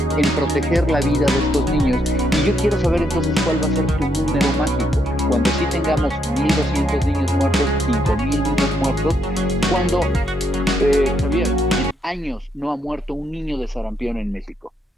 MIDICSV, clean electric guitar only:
0, 0, Header, 1, 2, 480
1, 0, Start_track
1, 0, Tempo, 521739
1, 696, Time_signature, 4, 2, 24, 8
1, 10957, End_track
2, 0, Start_track
2, 0, Title_t, "Clean electric guitar"
2, 0, Program_c, 0, 27
2, 96, Note_on_c, 0, 51, 74
2, 156, Note_off_c, 0, 51, 0
2, 216, Note_on_c, 0, 63, 77
2, 276, Note_off_c, 0, 63, 0
2, 456, Note_on_c, 0, 51, 74
2, 516, Note_off_c, 0, 51, 0
2, 575, Note_on_c, 0, 58, 69
2, 612, Note_off_c, 0, 58, 0
2, 816, Note_on_c, 0, 47, 77
2, 852, Note_off_c, 0, 47, 0
2, 936, Note_on_c, 0, 47, 73
2, 996, Note_off_c, 0, 47, 0
2, 1176, Note_on_c, 0, 59, 83
2, 1236, Note_off_c, 0, 59, 0
2, 1295, Note_on_c, 0, 54, 77
2, 1332, Note_off_c, 0, 54, 0
2, 1536, Note_on_c, 0, 54, 72
2, 1572, Note_off_c, 0, 54, 0
2, 1656, Note_on_c, 0, 51, 94
2, 1716, Note_off_c, 0, 51, 0
2, 1776, Note_on_c, 0, 59, 75
2, 1812, Note_off_c, 0, 59, 0
2, 2017, Note_on_c, 0, 47, 72
2, 2076, Note_off_c, 0, 47, 0
2, 2136, Note_on_c, 0, 59, 76
2, 2196, Note_off_c, 0, 59, 0
2, 2376, Note_on_c, 0, 47, 72
2, 2436, Note_off_c, 0, 47, 0
2, 2497, Note_on_c, 0, 54, 69
2, 2532, Note_off_c, 0, 54, 0
2, 2737, Note_on_c, 0, 47, 78
2, 2772, Note_off_c, 0, 47, 0
2, 2857, Note_on_c, 0, 47, 73
2, 2916, Note_off_c, 0, 47, 0
2, 3096, Note_on_c, 0, 59, 81
2, 3156, Note_off_c, 0, 59, 0
2, 3216, Note_on_c, 0, 54, 71
2, 3252, Note_off_c, 0, 54, 0
2, 3456, Note_on_c, 0, 54, 66
2, 3492, Note_off_c, 0, 54, 0
2, 3575, Note_on_c, 0, 51, 99
2, 3635, Note_off_c, 0, 51, 0
2, 3695, Note_on_c, 0, 59, 75
2, 3731, Note_off_c, 0, 59, 0
2, 3935, Note_on_c, 0, 47, 79
2, 3995, Note_off_c, 0, 47, 0
2, 4055, Note_on_c, 0, 59, 72
2, 4115, Note_off_c, 0, 59, 0
2, 4294, Note_on_c, 0, 47, 70
2, 4355, Note_off_c, 0, 47, 0
2, 4415, Note_on_c, 0, 54, 69
2, 4451, Note_off_c, 0, 54, 0
2, 4656, Note_on_c, 0, 49, 76
2, 4692, Note_off_c, 0, 49, 0
2, 4775, Note_on_c, 0, 49, 76
2, 4836, Note_off_c, 0, 49, 0
2, 5015, Note_on_c, 0, 61, 77
2, 5076, Note_off_c, 0, 61, 0
2, 5136, Note_on_c, 0, 56, 74
2, 5226, Note_off_c, 0, 56, 0
2, 5376, Note_on_c, 0, 56, 73
2, 5412, Note_off_c, 0, 56, 0
2, 5496, Note_on_c, 0, 53, 93
2, 5556, Note_off_c, 0, 53, 0
2, 5616, Note_on_c, 0, 61, 73
2, 5652, Note_off_c, 0, 61, 0
2, 5856, Note_on_c, 0, 49, 78
2, 5916, Note_off_c, 0, 49, 0
2, 5976, Note_on_c, 0, 61, 80
2, 6036, Note_off_c, 0, 61, 0
2, 6216, Note_on_c, 0, 49, 69
2, 6276, Note_off_c, 0, 49, 0
2, 6336, Note_on_c, 0, 56, 75
2, 6372, Note_off_c, 0, 56, 0
2, 6576, Note_on_c, 0, 49, 78
2, 6612, Note_off_c, 0, 49, 0
2, 6695, Note_on_c, 0, 49, 77
2, 6755, Note_off_c, 0, 49, 0
2, 6935, Note_on_c, 0, 61, 80
2, 6995, Note_off_c, 0, 61, 0
2, 7055, Note_on_c, 0, 56, 76
2, 7145, Note_off_c, 0, 56, 0
2, 7295, Note_on_c, 0, 56, 75
2, 7331, Note_off_c, 0, 56, 0
2, 7415, Note_on_c, 0, 53, 93
2, 7476, Note_off_c, 0, 53, 0
2, 7535, Note_on_c, 0, 61, 76
2, 7572, Note_off_c, 0, 61, 0
2, 7776, Note_on_c, 0, 49, 75
2, 7836, Note_off_c, 0, 49, 0
2, 7896, Note_on_c, 0, 61, 75
2, 7956, Note_off_c, 0, 61, 0
2, 8136, Note_on_c, 0, 49, 77
2, 8196, Note_off_c, 0, 49, 0
2, 8256, Note_on_c, 0, 56, 70
2, 8292, Note_off_c, 0, 56, 0
2, 8496, Note_on_c, 0, 54, 78
2, 8532, Note_off_c, 0, 54, 0
2, 8617, Note_on_c, 0, 54, 75
2, 8676, Note_off_c, 0, 54, 0
2, 8856, Note_on_c, 0, 66, 83
2, 8916, Note_off_c, 0, 66, 0
2, 8975, Note_on_c, 0, 61, 72
2, 9065, Note_off_c, 0, 61, 0
2, 9216, Note_on_c, 0, 61, 75
2, 9252, Note_off_c, 0, 61, 0
2, 9336, Note_on_c, 0, 58, 98
2, 9396, Note_off_c, 0, 58, 0
2, 9456, Note_on_c, 0, 66, 74
2, 9492, Note_off_c, 0, 66, 0
2, 9696, Note_on_c, 0, 54, 75
2, 9756, Note_off_c, 0, 54, 0
2, 9816, Note_on_c, 0, 66, 78
2, 9876, Note_off_c, 0, 66, 0
2, 10056, Note_on_c, 0, 54, 73
2, 10116, Note_off_c, 0, 54, 0
2, 10176, Note_on_c, 0, 61, 73
2, 10212, Note_off_c, 0, 61, 0
2, 10416, Note_on_c, 0, 54, 74
2, 10452, Note_off_c, 0, 54, 0
2, 10536, Note_on_c, 0, 54, 75
2, 10596, Note_off_c, 0, 54, 0
2, 10776, Note_on_c, 0, 66, 82
2, 10836, Note_off_c, 0, 66, 0
2, 10895, Note_on_c, 0, 61, 74
2, 10957, Note_off_c, 0, 61, 0
2, 10957, End_track
0, 0, End_of_file